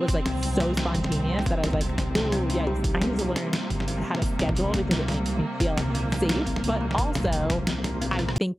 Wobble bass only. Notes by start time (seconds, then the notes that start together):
0.26 C2
0.95 C2
1.12 C2
1.64 C2
2.77 A#1
2.84 C2
3.70 G1
4.39 C2
5.77 C2
6.46 C2
6.64 C2
7.15 C2
8.02 A#1